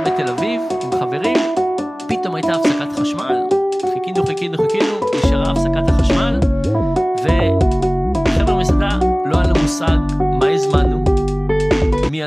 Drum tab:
HH |x-----------x-----x-----------------x-----x-----x-----------------x-----------------x-----------|x-----------x-----x-----------------x-----x-----------------------x-----------x-----------------|x-----------x---x---x---------------x-----x-----x-----------------x-----------------x--x--x--x--|x-----------x-----x-----------------x-----x-----------------------x-----------x-----------------|
SD |------------------------------------------------------------------------o-----------------------|------------------------------------------------o-----------------------------------------------|------------------------------------------------------------------------o-----------------o-----|------------------------------------------------o-----------------------------------------------|
BD |------------------------------------------------------------------------------------------------|------------------------------------------------------------------------------------------------|------------------------------------------------------------------------------------------------|o-----------------------------------o-----o-----------------------o-----------------------------|

HH |x-----------x-----x-----------------x-----x-----x-----------------x-----------------x-----------|x-----------x-----x-----------------x-----x-----------------------x-----------x-----------------|x-----------x---x---x---------------x-----x-----x-----------------x-----------------x--x--x-----|
SD |------------------------------------------------------------------------o-----------------------|------------------------------------------------o-----------------------------------------------|------------------------------------------------------------------------o-----------------o-----|
BD |------------------o-----------------o-----------------------------------------o-----------------|o-----------------------------------o-----o-----------------------o-----------------------------|------------------o-----------------o-----------------------------------------o-----------------|